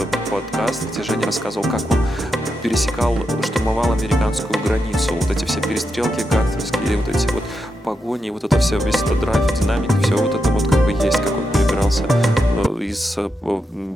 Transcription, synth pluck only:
0.12 0.31 A#2 medium
0.12 0.32 D#3 medium
0.12 0.32 A#3 medium
0.12 0.32 C4 medium
0.12 0.32 G4 medium
0.53 0.73 A#2 medium
0.53 0.73 D#3 medium
0.53 0.73 A#3 medium
0.53 0.73 C4 medium
0.53 0.73 G4 medium
1.08 1.28 A#2 medium
1.08 1.28 D#3 medium
1.08 1.28 A#3 medium
1.08 1.28 C4 medium
1.08 1.28 G4 medium
1.63 1.83 A#2 medium
1.63 1.83 D#3 medium
1.63 1.83 A#3 medium
1.63 1.83 C4 medium
1.63 1.83 G4 medium
1.91 2.10 A#2 medium
1.91 2.11 D#3 medium
1.91 2.11 A#3 medium
1.91 2.11 D4 medium
1.91 2.11 G4 loud
2.33 2.52 A#2 medium
2.33 2.52 D#3 medium
2.33 2.52 A#3 medium
2.33 2.52 D4 medium
2.33 2.52 G4 medium
2.73 2.93 A#2 medium
2.73 2.93 D#3 medium
2.73 2.93 A#3 medium
2.73 2.93 D4 medium
2.73 2.93 G4 medium
3.29 3.48 A#2 medium
3.29 3.48 D#3 medium
3.29 3.48 A#3 medium
3.29 3.48 D4 medium
3.29 3.48 G4 medium
3.83 4.03 D3 medium
3.83 4.03 A#3 medium
3.83 4.03 C4 medium
3.83 4.03 A4 medium
4.11 4.31 D3 medium
4.11 4.31 A#3 medium
4.11 4.31 C4 medium
4.11 4.31 A4 loud
4.53 4.72 D3 medium
4.53 4.72 A#3 medium
4.53 4.72 C4 medium
4.53 4.72 A4 medium
4.94 5.13 D3 medium
4.94 5.13 A#3 medium
4.94 5.14 C4 medium
4.94 5.14 A4 medium
5.49 5.68 D3 medium
5.49 5.68 A#3 medium
5.49 5.69 C4 medium
5.49 5.69 A4 medium
6.04 6.23 D3 medium
6.04 6.24 A#3 medium
6.04 6.24 C4 medium
6.04 6.24 A4 medium
6.31 6.51 A#2 medium
6.31 6.51 F3 medium
6.31 6.51 A#3 medium
6.31 6.51 D4 medium
6.31 6.51 G4 loud
6.73 6.92 A#2 medium
6.73 6.92 F3 medium
6.73 6.92 A#3 medium
6.73 6.92 D4 medium
6.73 6.92 G4 medium
7.14 7.33 A#2 medium
7.14 7.34 F3 medium
7.14 7.34 A#3 medium
7.14 7.34 D4 medium
7.14 7.34 G4 medium
8.51 8.71 D#3 medium
8.51 8.71 A#3 medium
8.51 8.71 C4 medium
8.51 8.71 G4 loud
8.93 9.12 D#3 medium
8.93 9.12 A#3 medium
8.93 9.12 C4 medium
8.93 9.13 G4 medium
9.34 9.54 D#3 medium
9.34 9.54 A#3 medium
9.34 9.54 C4 medium
9.34 9.54 G4 medium
9.89 10.09 D#3 medium
9.89 10.09 A#3 medium
9.89 10.09 C4 medium
9.89 10.09 G4 medium
10.44 10.64 D#3 medium
10.44 10.64 A#3 medium
10.44 10.64 C4 medium
10.44 10.64 G4 medium
10.72 10.91 D#3 medium
10.72 10.91 A#3 medium
10.72 10.92 D4 medium
10.72 10.92 G4 loud
11.14 11.33 D#3 medium
11.14 11.33 A#3 medium
11.14 11.33 D4 medium
11.14 11.33 G4 medium
11.54 11.74 D#3 medium
11.54 11.74 A#3 medium
11.54 11.74 D4 medium
11.54 11.74 G4 medium
12.09 12.29 D#3 medium
12.09 12.29 A#3 medium
12.09 12.29 D4 medium
12.09 12.29 G4 medium

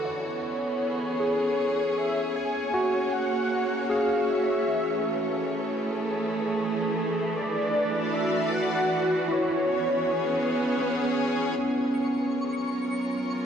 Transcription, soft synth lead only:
0.05 1.99 C#5 loud
1.98 2.35 E5 loud
2.36 3.15 G#5 loud
3.13 3.92 F#5 loud
3.91 4.30 F5 medium
4.29 5.82 E5 loud
7.36 8.15 D5 medium
8.13 8.54 E5 loud
8.52 9.33 F#5 loud
9.31 11.22 C#5 medium

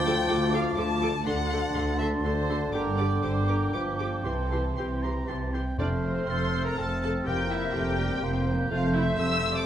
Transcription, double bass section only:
0.00 0.24 D2 medium
0.30 0.72 D2 medium
0.77 1.20 D2 medium
1.26 1.69 D2 medium
1.75 2.18 D2 medium
2.24 2.67 D2 medium
2.73 3.16 G1 medium
3.22 3.67 G1 soft
3.73 4.19 G1 soft
4.25 4.71 C2 soft
4.77 5.22 C2 soft
5.28 5.73 C2 soft
5.78 6.23 F1 soft
6.28 6.72 F1 medium
6.78 7.21 F1 soft
7.27 7.70 F1 medium
7.75 8.18 F1 medium
8.23 8.66 F1 medium
8.71 9.14 F1 medium
9.20 9.63 F1 medium

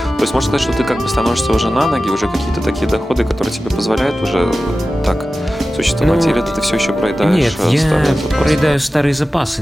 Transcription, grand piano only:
0.18 0.41 D3 medium
0.18 0.41 G3 medium
0.18 0.41 C4 medium
0.18 0.41 E4 medium
0.45 1.34 D3 medium
0.45 1.34 G3 medium
0.45 1.35 C4 medium
0.45 1.35 G4 medium
1.52 2.20 D3 medium
1.52 2.20 G3 medium
1.52 2.21 C4 medium
1.52 2.21 F4 medium
2.34 2.57 D3 medium
2.34 2.57 G3 medium
2.34 2.57 C4 medium
2.34 2.58 D4 medium
2.62 3.51 D3 medium
2.62 3.51 G3 medium
2.62 3.51 C4 medium
2.62 3.52 F4 medium
3.70 3.93 D3 medium
3.70 3.93 G3 medium
3.70 3.93 C4 medium
3.70 3.94 G4 medium
3.97 4.42 D3 medium
3.97 4.43 G3 medium
3.97 4.43 C4 medium
3.97 4.43 E4 medium
4.51 4.74 D3 medium
4.51 4.74 G3 medium
4.51 4.74 C4 medium
4.51 4.75 F4 medium
4.79 5.67 D3 medium
4.79 5.68 G3 medium
4.79 5.68 C4 medium
4.79 5.68 E4 medium
5.88 6.10 D3 medium
5.88 6.10 G3 medium
5.88 6.11 C4 medium
5.88 6.11 G4 medium
6.14 6.59 D3 medium
6.14 6.59 G3 medium
6.14 6.60 C4 medium
6.14 6.60 E4 medium
6.69 6.91 D3 medium
6.69 6.92 G3 medium
6.69 6.92 C4 medium
6.69 6.92 E4 medium
6.96 7.84 D3 medium
6.96 7.85 G3 medium
6.96 7.85 C4 medium
6.96 7.85 G4 medium
8.03 8.26 D3 medium
8.03 8.27 G3 medium
8.03 8.27 C4 medium
8.03 8.27 D4 medium
8.31 8.74 D3 medium
8.31 8.74 G3 medium
8.31 8.74 C4 medium
8.31 8.74 E4 medium

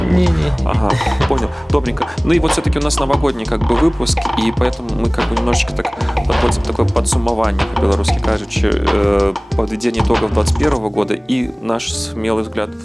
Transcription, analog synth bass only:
0.10 0.44 D#2 medium
0.42 0.53 A#1 loud
0.58 0.69 C2 medium
1.06 1.45 C2 medium
1.86 1.96 G1 loud
2.34 2.55 G1 medium
2.65 2.99 A#1 medium
2.97 3.08 F1 loud
3.13 3.24 G1 loud
3.45 4.17 G1 medium
4.89 5.10 G1 medium
5.21 5.54 A#1 medium
5.53 5.63 F1 loud
5.69 5.79 G1 loud
6.17 6.48 G1 medium
6.48 6.59 F1 medium
6.64 6.75 D2 loud
6.80 6.91 G2 medium
6.96 7.07 C2 loud
7.44 7.65 C2 medium
7.76 8.10 D#2 medium
8.08 8.19 A#1 loud
8.24 8.35 C2 loud
8.56 9.27 C2 medium
10.00 10.21 C2 medium
10.31 10.65 D#2 medium
10.63 10.74 A#1 loud

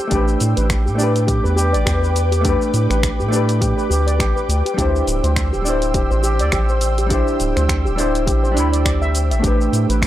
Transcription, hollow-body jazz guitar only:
0.00 0.10 C5 medium
0.08 0.94 A3 medium
0.08 0.95 D4 medium
0.13 0.97 G4 medium
0.13 0.98 B4 medium
0.95 2.40 A3 medium
0.95 2.41 D4 medium
1.00 2.42 G4 medium
1.00 2.44 B4 medium
2.41 3.27 A3 medium
2.41 3.28 D4 medium
2.46 3.30 G4 medium
2.46 3.31 B4 medium
3.28 4.45 A3 medium
3.28 4.46 D4 medium
3.33 4.48 G4 medium
3.33 4.49 B4 medium
4.74 5.60 G3 medium
4.74 5.62 D4 medium
4.79 5.63 E4 medium
4.79 5.64 C5 medium
5.62 7.05 G3 medium
5.62 7.07 D4 medium
5.67 7.09 E4 medium
5.67 7.10 C5 medium
7.06 7.93 G3 medium
7.06 7.94 D4 medium
7.12 7.95 E4 medium
7.12 7.97 C5 medium
7.96 8.50 G3 medium
7.96 8.51 D4 medium
7.96 8.54 E4 medium
8.00 8.55 C5 medium
8.52 9.38 G3 medium
8.52 9.40 D4 medium
8.57 9.39 E4 medium
8.57 9.42 B5 medium
9.39 10.07 A3 medium
9.39 10.07 D4 medium
9.45 10.07 G4 medium
9.45 10.07 B4 medium

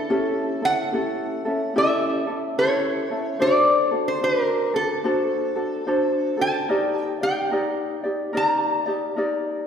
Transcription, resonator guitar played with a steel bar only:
0.00 0.64 A4 medium
0.65 1.78 F#5 medium
1.78 2.61 E5 medium
2.59 3.43 C#5 medium
3.42 4.08 D5 loud
4.08 4.23 C5 medium
4.24 4.44 B4 medium
4.44 4.75 A#4 medium
4.76 6.45 A4 medium
6.41 7.02 A5 medium
7.02 7.23 G5 medium
7.23 8.39 G5 medium
8.37 8.90 A#5 medium
8.90 9.14 A5 medium

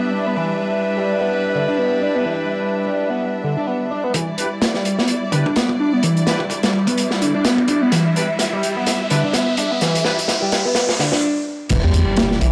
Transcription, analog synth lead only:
0.13 0.22 D4 loud
0.27 0.36 B3 medium
0.36 0.46 E3 medium
0.97 1.19 G3 medium
1.21 1.31 B3 medium
1.55 1.60 D3 medium
1.68 1.77 D4 loud
1.78 1.87 B3 loud
2.02 2.11 D4 loud
2.15 2.25 B3 medium
2.25 2.35 E3 medium
2.86 3.08 G3 medium
3.10 3.19 B3 medium
3.44 3.49 D3 medium
3.57 3.66 D4 loud
3.67 3.76 B3 loud
3.91 4.00 D4 loud
4.04 4.14 B3 medium
4.14 4.24 E3 medium
4.75 4.97 G3 medium
4.98 5.08 B3 medium
5.33 5.38 D3 medium
5.46 5.55 D4 loud
5.56 5.65 B3 loud
5.80 5.89 D4 loud
5.93 6.02 B3 medium
6.03 6.12 E3 medium
6.64 6.86 G3 medium
6.87 6.97 B3 medium
7.21 7.27 D3 medium
7.35 7.44 D4 loud
7.45 7.54 B3 loud
7.69 7.78 D4 loud
7.82 7.91 B3 medium
7.92 8.01 E3 medium
8.53 8.75 G3 medium
8.76 8.86 B3 medium
9.11 9.16 D3 medium
9.24 9.33 D4 loud
9.34 9.43 B3 loud
9.58 9.67 D4 loud
9.71 9.81 B3 medium
9.81 9.91 E3 medium
10.42 10.64 G3 medium
10.66 10.75 B3 medium
10.99 11.05 D3 medium
11.13 11.22 D4 loud
11.71 11.76 E3 medium
11.84 12.30 G3 medium
12.41 12.47 E3 loud

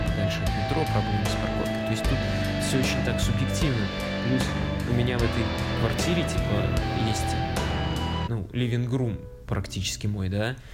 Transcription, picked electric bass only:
0.08 0.42 A1 medium
0.47 0.82 A1 medium
0.88 1.22 A1 medium
1.27 1.61 G1 medium
1.66 2.00 A2 medium
2.04 2.74 G1 medium
2.82 3.18 D2 medium
3.23 3.58 G1 medium
3.62 4.32 G1 medium
4.40 5.10 D2 loud
5.19 5.54 E1 medium
5.59 5.94 E1 medium
5.99 6.34 E1 medium
6.38 6.73 E1 medium
6.77 7.12 E1 medium
7.19 7.53 E1 medium
7.58 7.92 D2 medium
7.97 8.28 E2 medium

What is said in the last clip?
подальше от метро, проблемы с парковкой, то есть тут все очень так субъективно, плюс у меня в этой квартире, типа, есть, ну, living room практически мой, да,